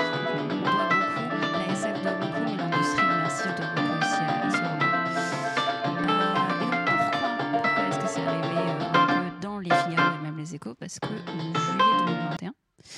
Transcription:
Already playing: E3 B3 D4 G#4 E5
0.00 G#4 B4
0.11 B2 D4 G#4 B4 E5, pandeiro
0.25 B3 D4 G#4 B4 E5, pandeiro
0.29 G#4
0.36 D4 G#4 B4 E5, pandeiro
0.50 G3 D4 E4, pandeiro
0.64 A2 G4 A4 C5 D5 E5, pandeiro
0.78 A4 D5 E5, pandeiro
0.88 G3 D4 E4 E5, muted cavaquinho stroke, pandeiro
1.00 A4 D5 E5, pandeiro
1.16 E3 G4 A4 D5 E5, pandeiro
1.30 G3 D4 E4 A4 D5 E5, pandeiro
1.42 D5, pandeiro
1.53 G3 D4 E4 A4 D5 E5, pandeiro
1.68 A2 G3 D4 E4 G4 A4 D5 E5, pandeiro
1.82 A4 D5 E5, pandeiro
1.94 G3 D4 E4, muted cavaquinho stroke, pandeiro
2.05 A4 D5 E5, pandeiro
2.20 E3 G4 A4 D5 E5, pandeiro
2.33 G3 D4 E4 A4 D5 E5, pandeiro
2.44 G4 A4 D5 E5, pandeiro
2.58 A3 C4 F4, pandeiro
2.71 D3 F4 A4 C5 D5, pandeiro
2.84 A4 C5 D5, pandeiro
2.97 A3 C4 F4 E5, muted cavaquinho stroke, pandeiro
3.08 A4 C5 D5, pandeiro
3.23 A2 F4 A4 C5 D5, pandeiro
3.38 A3 C4 F4 A4 C5 D5, pandeiro
3.49 pandeiro
3.60 A4 C5 D5, pandeiro
3.75 D#3 G3 A#3 D4 G4 D5 D#5, pandeiro
3.88 G4 D5 D#5, pandeiro
4.00 G3 A#3 D4 G5, muted cavaquinho stroke, pandeiro
4.11 G4 D5 D#5, pandeiro
4.26 A#2 D4 G4 D5 D#5, pandeiro
4.40 G3 A#3 D4 G4 D5 D#5, pandeiro
4.51 D4 G4 D5 D#5 F5, pandeiro
4.64 C4 E4 A4, pandeiro
4.78 F3 E4 A4 C5 E5 F5, pandeiro
4.92 C4 E4 A4 C5 F5, pandeiro
5.03 muted cavaquinho stroke, pandeiro
5.15 A4 C5 F5, pandeiro
5.31 C3 C4 E4 A4 C5 F5, pandeiro
5.43 A4 C5 F5, pandeiro
5.57 C4 E4 A4 D5, pandeiro
5.66 A4 C5 F5, pandeiro
5.82 F3 C4 D4 F4 A4 C5 D5, pandeiro
5.95 C4 D4 A4 C5 D5, pandeiro
6.06 A4, muted cavaquinho stroke, pandeiro
6.19 A4 C5 D5, pandeiro
6.33 F3 C4 D4 F4 A4 C5 D5, pandeiro
6.48 A4 C5 D5, pandeiro
6.58 C4 D4 F4 A4 C5 D5, pandeiro
6.72 F5, pandeiro
6.86 G3 D4 F4 G4 A#4 D5 E5 F5, pandeiro
6.98 A#4 D5 F5, pandeiro
7.10 D4 F4 A#4 D5, muted cavaquinho stroke, pandeiro
7.23 A#4 D5 F5, pandeiro
7.37 D3 G4 A#4 D5 F5, pandeiro
7.53 D4 F4 A#4 D5 F5, pandeiro
7.64 E5, pandeiro
7.76 C#4 G4 A#4 D5 F5, pandeiro
7.90 A3 G4 A4 C#5 E5, pandeiro
8.04 A4 C#5 E5, pandeiro
8.14 C#4 G4 A#4, muted cavaquinho stroke, pandeiro
8.26 A4 C#5 E5, pandeiro
8.41 E3 G4 A4 C#5 E5, pandeiro
8.56 C#4 G4 A4 A#4 C#5 E5, pandeiro
8.67 G4 A4 C#5 E5, pandeiro
8.79 C4 F4 A4, pandeiro
8.94 C4 D4 F4 A4 C5 D5 F5, pandeiro
9.08 C4 D4 F4 A4 C5 D5 F5, pandeiro
9.70 C4 D4 F4 A4 C5 D5 F5, pandeiro
9.97 C4 D4 F4 A4 C5 D5 F5, pandeiro
11.02 F3, pandeiro
11.16 pandeiro
11.27 C4 E4 A4, pandeiro
11.39 pandeiro
11.54 C3 A4, pandeiro
11.67 C4 E4 A4, pandeiro
11.79 C5, pandeiro
11.91 F3 A#3 D4, pandeiro
12.07 A#2 A#4, pandeiro
12.20 pandeiro
12.31 F3 A#3 D4, pandeiro

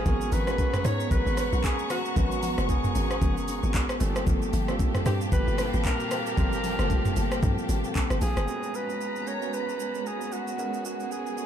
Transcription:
Already playing: G#4
0.05 G#1 G#3 B3 C#4 F#4 A#4 F#5 A#5 C#6, kick, low conga, shaker
0.21 shaker
0.32 G#1 B4, open hi-hat, low conga, shaker
0.47 G#3 B3 C#4 F#4 G#4 A#4, cross-stick, low bongo, shaker
0.58 kick, high bongo, shaker
0.74 cross-stick, mid tom, high bongo, shaker
0.84 G#2 G#3 B3 C#4 F#4 A#4 C#5, cross-stick, open hi-hat, shaker
0.92 B4
1.00 shaker
1.11 G#1 B3 C#4 F#4 A#4 B4, kick, low conga, shaker
1.26 G#1, shaker
1.37 cross-stick, open hi-hat, high bongo, shaker
1.52 B1 B3 C#4 F#4 A#4, low bongo, shaker
1.64 G#4, kick, clap, high bongo, shaker
1.79 shaker
1.90 F#4, cross-stick, open hi-hat, low bongo, shaker
2.05 shaker
2.16 G#1 G#3 B3 C#4 F#4 A#4 B4, kick, low conga, shaker
2.32 shaker
2.43 F#4, open hi-hat, low conga, shaker
2.57 F#1 G#3 B3 C#4 F#4 G#4 A#4, cross-stick, low bongo, shaker
2.69 G#4, kick, high bongo, shaker
2.84 mid tom, high bongo, shaker
2.95 G#1 B3 C#4 F#4 A#4, open hi-hat, shaker
3.11 cross-stick, shaker
3.21 F#1 B3 C#4 F#4 A#4, kick, low conga, shaker
3.37 shaker
3.48 open hi-hat, high bongo, shaker
3.63 G#1 B3 C#4 F#4 A#4, low bongo, shaker
3.74 kick, clap, high bongo, shaker
3.89 cross-stick, shaker
4.00 G1 G3 A#3 C4 F4 G4 A4 F5 G5 A5, open hi-hat, low bongo, shaker
4.16 cross-stick, shaker
4.27 G1 A#3 C4 F4 A4, kick, low conga, shaker
4.42 shaker
4.53 G1, open hi-hat, low conga, shaker
4.68 G3 A#3 C4 F4 A4, cross-stick, low bongo, shaker
4.79 kick, high bongo, shaker
4.95 cross-stick, mid tom, high bongo, shaker
5.05 G2 A#2 G3 A#3 C4 F4 G4 A4, cross-stick, open hi-hat, shaker
5.21 shaker
5.32 G1 A#3 C4 F4 A4 B4, kick, low conga, shaker
5.47 G1, shaker
5.58 cross-stick, open hi-hat, high bongo, shaker
5.73 G#1 A#3 C4 F4 A4, low bongo, shaker
5.85 A#4, kick, clap, high bongo, shaker
6.00 shaker
6.11 cross-stick, open hi-hat, low bongo, shaker
6.26 A#4, shaker
6.37 G1 G3 A#3 C4 F4 A4 C5, kick, low conga, shaker
6.53 shaker
6.64 open hi-hat, low conga, shaker
6.78 F#1 G3 A3 A#3 C4 F4 A4 A5, cross-stick, low bongo, shaker
6.85 A#3
6.90 kick, high bongo, shaker
7.05 mid tom, high bongo, shaker
7.16 G1 A#3 C4 F4 A4, open hi-hat, shaker
7.32 cross-stick, shaker
7.42 G2 A#3 C4 F4 A4, kick, low conga, shaker
7.58 shaker
7.69 G#1, open hi-hat, high bongo, shaker
7.84 A#3 C4 F4 A4, low bongo, shaker
7.95 A5, kick, clap, high bongo, shaker
8.10 G1, cross-stick, shaker
8.21 A#1 G#4 F5, open hi-hat, low bongo, shaker
8.37 G1, cross-stick, shaker
8.47 G#3 B3 C#4 F#4 A4 A#5, shaker
8.55 B4
8.63 shaker
8.74 B4, shaker
8.90 shaker
9.01 shaker
9.16 shaker
9.26 G#3 B3 C#4 F#4 A#4 C#5, shaker
9.41 G#3 B3 C#4 F#4 B4, shaker
9.53 B4, shaker
9.69 shaker
9.80 shaker
9.95 shaker
10.06 G#4, shaker
10.21 shaker
10.32 F#4, shaker
10.47 shaker
10.58 G#3 B3 C#4 F#4 G#4 A#4, shaker
10.74 shaker
10.85 F#4, shaker
11.00 shaker
11.11 G#4, shaker
11.27 shaker
11.37 G#3 B3 C#4 F#4 A4, shaker

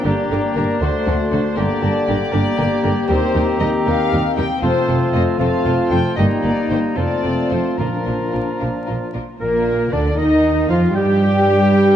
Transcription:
Already playing: A#3 D4
0.04 G1 G2 D3 G3 A#3 D4 G4 A#4 A#5
0.31 G1 G2 D3 D4 G4 A#4
0.55 G1 G2 D3 D4 G4 A#4
0.81 D2 D3 A3 D4 F#4 A4 C5 C6
1.07 D2 D3 D4 F#4 A4
1.32 D2 D3 D4 F#4 A4 C5
1.56 G1 G2 D3 A#3 D4 G4 A#4 D5 A#5
1.82 G1 G2 D3 D4 G4 A#4 A5
2.07 G1 G2 D3 D4 G4 A#4 G5
2.33 G1 G2 D3 G3 A#3 D4 G4 A#4 A#5
2.57 G1 G2 D3 D4 G4 A#4
2.83 G1 G2 D3 D4 G4 A#4
3.08 D#2 D#3 G3 C4 D#4 G4 A#4 C5 A#5
3.34 D#2 G3 D#4 G4 A#4
3.60 D#2 G3 D#4 G4 A#4 D#5
3.86 D#2 G3 D#4 G4 A#4 F5
4.11 D#2 G3 D#4 G4 A#4
4.37 D#2 G3 D#4 G4 A#4 G5
4.62 F1 F2 F3 A3 C4 F4 A4 C5 A5
4.88 F1 F2 A3 C4 F4 A4
5.14 F1 F2 A3 C4 F4 A4 D#5
5.39 F1 F2 F3 A3 C4 F4 A4 F5 A5
5.65 F1 F2 A3 C4 F4 A4
5.90 F1 F2 A3 C4 F4 A4 G5
6.17 G1 G2 G3 A#3 D#4 G4 D#5 A#5
6.42 G1 G2 A#3 D#4 G4 D5
6.70 G1 G2 A#3 D#4 G4 C5
6.96 F1 F2 F3 A3 C4 F4 A4 D5 A5
7.23 F1 F2 F3 C4 F4 A4
7.51 F1 F2 F3 C4 F4 A4 C5
7.77 A#1 A#2 F3 A#3 D4 F4 A#4 A#5
8.06 A#1 A#2 F3 D4 F4 A#4
8.32 A#1 A#2 F3 D4 F4 A#4
8.60 A#1 A#2 F3 D4 F4 A#4
8.86 A#1 A#2 F3 D4 F4 A#4
9.13 A#1 A#2 F3 D4 F4 A#4
9.40 A#1 A#2 A#3 A#4
9.92 D2 D3 D4 D5
10.17 D#2 D#3 D#4 D#5
10.70 F2 F3 F4 F5
10.95 G2 G3 G4 G5

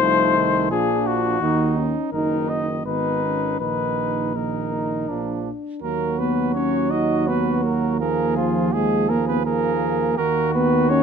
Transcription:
Already playing: C5
0.00 C2 F3 A3 D#4
0.36 D#3
0.70 A#1 F3 D4 F4 G#4
1.07 F#4
1.41 D#2 D#3 D#4
1.77 C#4
2.12 F#1 D#3 D#4 A#4
2.50 D#5
2.86 G#1 D#3 B3 D#4 B4
3.24 C#4
3.60 A#1 D#3 D#4 B4
4.35 D#3 A#3 D#4 A#4
4.72 D#4
5.08 A#1 F3 D4
5.82 D#2 F#3 A#3 F#4 A#4
6.19 B3 B4
6.55 C#4 C#5
6.91 D#4 D#5
7.28 B3 B4
7.64 A#3 A#4
8.00 F3 A#3 G#4 A#4
8.37 F3 F4
8.73 F3 G#3 G#4
9.10 A#3 A#4
9.27 B3 B4
9.46 F3 A#3 G#4 A#4
10.18 D#2 D#3 A#3 F#4 A#4
10.54 B3 B4
10.90 C#4 C#5

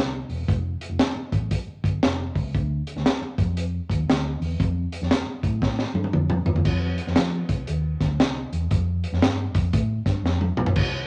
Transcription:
Already playing: C2
0.29 E1, open hi-hat
0.48 F1, kick, closed hi-hat
0.81 closed hi-hat
0.89 F1
0.99 snare, closed hi-hat
1.16 muted fingered electric bass stroke
1.32 A1, kick, closed hi-hat
1.51 kick, closed hi-hat
1.67 muted fingered electric bass stroke
1.84 G1, kick, closed hi-hat
2.03 F1, snare, closed hi-hat
2.35 C#2, kick, open hi-hat
2.55 D2, kick, closed hi-hat
2.87 closed hi-hat
2.96 D2, snare
3.06 snare, closed hi-hat
3.21 muted fingered electric bass stroke
3.38 F2, kick, closed hi-hat
3.57 closed hi-hat
3.89 D#2, kick, closed hi-hat
4.08 D2, snare, closed hi-hat
4.40 E2, open hi-hat
4.60 F2, kick, closed hi-hat
4.92 closed hi-hat
5.02 F2, snare
5.11 snare, closed hi-hat
5.27 muted fingered electric bass stroke
5.43 A2, kick, closed hi-hat
5.62 kick, snare
5.79 snare
5.94 G2, high tom
6.04 high tom
6.13 F2, mid tom
6.30 mid tom
6.45 E2, floor tom
6.56 floor tom
6.65 F2, kick, crash
6.98 closed hi-hat
7.07 F2, snare
7.16 F3, snare, closed hi-hat
7.48 C2, kick, closed hi-hat
7.67 D#2, closed hi-hat
8.00 D2, kick, snare, closed hi-hat
8.19 C2, snare, closed hi-hat
8.52 E2, closed hi-hat
8.71 F2, kick, closed hi-hat
9.04 closed hi-hat
9.12 F2, snare
9.22 G2, snare, closed hi-hat
9.55 F2, kick, closed hi-hat
9.73 A2, kick, closed hi-hat
10.06 G2, kick, snare, closed hi-hat
10.24 F2, snare
10.41 high tom
10.56 B1, mid tom
10.66 floor tom
10.76 C2, kick, crash

